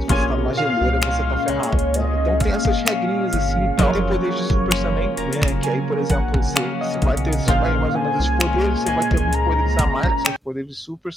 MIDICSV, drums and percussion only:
0, 0, Header, 1, 2, 480
1, 0, Start_track
1, 0, Key_signature, -5, "minor"
1, 0, Tempo, 923077
1, 49, Time_signature, 4, 2, 24, 8
1, 5388, End_track
2, 0, Start_track
2, 0, Title_t, "Drums"
2, 48, Note_on_c, 9, 42, 70
2, 49, Note_on_c, 9, 36, 104
2, 100, Note_off_c, 9, 42, 0
2, 101, Note_off_c, 9, 36, 0
2, 528, Note_on_c, 9, 42, 55
2, 534, Note_on_c, 9, 26, 117
2, 580, Note_off_c, 9, 42, 0
2, 586, Note_off_c, 9, 26, 0
2, 769, Note_on_c, 9, 42, 70
2, 821, Note_off_c, 9, 42, 0
2, 849, Note_on_c, 9, 42, 57
2, 897, Note_on_c, 9, 36, 84
2, 901, Note_off_c, 9, 42, 0
2, 929, Note_on_c, 9, 42, 38
2, 949, Note_off_c, 9, 36, 0
2, 981, Note_off_c, 9, 42, 0
2, 1009, Note_on_c, 9, 42, 67
2, 1061, Note_off_c, 9, 42, 0
2, 1250, Note_on_c, 9, 42, 63
2, 1252, Note_on_c, 9, 36, 84
2, 1302, Note_off_c, 9, 42, 0
2, 1304, Note_off_c, 9, 36, 0
2, 1377, Note_on_c, 9, 36, 87
2, 1429, Note_off_c, 9, 36, 0
2, 1489, Note_on_c, 9, 42, 63
2, 1495, Note_on_c, 9, 26, 99
2, 1541, Note_off_c, 9, 42, 0
2, 1547, Note_off_c, 9, 26, 0
2, 1730, Note_on_c, 9, 42, 62
2, 1782, Note_off_c, 9, 42, 0
2, 1969, Note_on_c, 9, 42, 71
2, 1970, Note_on_c, 9, 36, 105
2, 2021, Note_off_c, 9, 42, 0
2, 2022, Note_off_c, 9, 36, 0
2, 2339, Note_on_c, 9, 36, 99
2, 2391, Note_off_c, 9, 36, 0
2, 2449, Note_on_c, 9, 42, 58
2, 2454, Note_on_c, 9, 26, 112
2, 2501, Note_off_c, 9, 42, 0
2, 2506, Note_off_c, 9, 26, 0
2, 2690, Note_on_c, 9, 42, 57
2, 2742, Note_off_c, 9, 42, 0
2, 2769, Note_on_c, 9, 42, 60
2, 2817, Note_on_c, 9, 36, 85
2, 2821, Note_off_c, 9, 42, 0
2, 2824, Note_on_c, 9, 26, 67
2, 2849, Note_on_c, 9, 42, 53
2, 2869, Note_off_c, 9, 36, 0
2, 2876, Note_off_c, 9, 26, 0
2, 2901, Note_off_c, 9, 42, 0
2, 2929, Note_on_c, 9, 42, 66
2, 2981, Note_off_c, 9, 42, 0
2, 3169, Note_on_c, 9, 42, 62
2, 3171, Note_on_c, 9, 36, 89
2, 3221, Note_off_c, 9, 42, 0
2, 3223, Note_off_c, 9, 36, 0
2, 3297, Note_on_c, 9, 36, 87
2, 3349, Note_off_c, 9, 36, 0
2, 3409, Note_on_c, 9, 42, 58
2, 3415, Note_on_c, 9, 26, 105
2, 3461, Note_off_c, 9, 42, 0
2, 3467, Note_off_c, 9, 26, 0
2, 3649, Note_on_c, 9, 42, 38
2, 3650, Note_on_c, 9, 36, 89
2, 3701, Note_off_c, 9, 42, 0
2, 3702, Note_off_c, 9, 36, 0
2, 3730, Note_on_c, 9, 42, 49
2, 3782, Note_off_c, 9, 42, 0
2, 3809, Note_on_c, 9, 42, 67
2, 3861, Note_off_c, 9, 42, 0
2, 3889, Note_on_c, 9, 36, 101
2, 3889, Note_on_c, 9, 42, 73
2, 3941, Note_off_c, 9, 36, 0
2, 3941, Note_off_c, 9, 42, 0
2, 4369, Note_on_c, 9, 42, 56
2, 4374, Note_on_c, 9, 26, 111
2, 4421, Note_off_c, 9, 42, 0
2, 4426, Note_off_c, 9, 26, 0
2, 4610, Note_on_c, 9, 42, 70
2, 4662, Note_off_c, 9, 42, 0
2, 4690, Note_on_c, 9, 42, 55
2, 4737, Note_on_c, 9, 36, 83
2, 4742, Note_off_c, 9, 42, 0
2, 4770, Note_on_c, 9, 42, 41
2, 4789, Note_off_c, 9, 36, 0
2, 4822, Note_off_c, 9, 42, 0
2, 4850, Note_on_c, 9, 42, 69
2, 4902, Note_off_c, 9, 42, 0
2, 5089, Note_on_c, 9, 42, 64
2, 5091, Note_on_c, 9, 36, 90
2, 5141, Note_off_c, 9, 42, 0
2, 5143, Note_off_c, 9, 36, 0
2, 5217, Note_on_c, 9, 36, 85
2, 5269, Note_off_c, 9, 36, 0
2, 5329, Note_on_c, 9, 42, 60
2, 5335, Note_on_c, 9, 26, 107
2, 5381, Note_off_c, 9, 42, 0
2, 5387, Note_off_c, 9, 26, 0
2, 5388, End_track
0, 0, End_of_file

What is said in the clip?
Se você tá numa geleira, você tá ferrado, né? Então tem essa essas regrinhas assim e tal. Tem poderes de supers também, né? Que aí, por exemplo, você, vai ter esses, mais, mais ou menos esses poderes, você vai ter alguns poderes a mais, que são os poderes de supers.